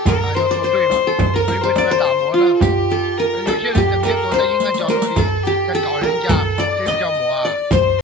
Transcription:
Already playing: G4 A4
0.05 A#4, riq, darbuka dum, frame drum
0.34 C5, riq
0.51 D5
0.62 C5, riq, darbuka ka
0.90 riq, darbuka tek, frame drum
1.07 A4
1.19 riq, darbuka dum, frame drum
1.34 A#4
1.48 riq, frame drum
1.61 C5
1.76 D5, riq, darbuka tek, frame drum
1.90 C5
1.99 D5
2.05 C5, riq
2.33 F4, darbuka ka
2.55 A4
2.61 G4, riq, darbuka dum, frame drum
2.89 A4, riq, darbuka ka
3.17 A#4, riq
3.45 A4, riq, darbuka tek, frame drum
3.73 G4, riq, darbuka dum, frame drum
3.78 G4
4.03 A#4, riq, darbuka tek, frame drum
4.09 A4
4.17 A#4
4.31 C5, riq, darbuka tek, frame drum
4.60 riq
4.74 riq
4.79 D5
4.88 A#4 C5, riq, darbuka ka
4.98 A#4, riq
5.07 C5
5.15 A4, riq, frame drum, darbuka dum
5.43 G4, riq
5.73 A4, riq, darbuka ka
6.01 A#4, darbuka tek, frame drum
6.29 A4, riq, frame drum, darbuka dum
6.58 D5, riq, darbuka tek, frame drum
6.86 D#5, riq, darbuka tek, frame drum
7.15 riq
7.43 D5, darbuka ka
7.71 C5, riq, frame drum, darbuka dum

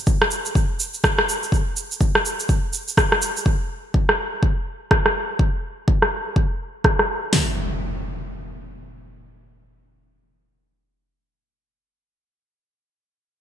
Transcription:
0.07 kick, shaker
0.22 cross-stick
0.31 shaker
0.45 shaker
0.55 kick, shaker
0.80 shaker
0.94 shaker
1.04 kick, cross-stick, shaker
1.18 cross-stick
1.29 shaker
1.43 shaker
1.52 kick, shaker
1.76 shaker
1.91 shaker
2.01 kick, shaker
2.15 cross-stick
2.25 shaker
2.40 shaker
2.49 kick, shaker
2.73 shaker
2.88 shaker
2.97 kick, cross-stick, shaker
3.12 cross-stick
3.22 shaker
3.37 shaker
3.46 kick
3.94 kick
4.09 cross-stick
4.43 kick
4.91 kick, cross-stick
5.06 cross-stick
5.39 kick
5.88 kick
6.02 cross-stick
6.36 kick
6.84 kick, cross-stick
6.99 cross-stick
7.33 snare, open hi-hat, impact

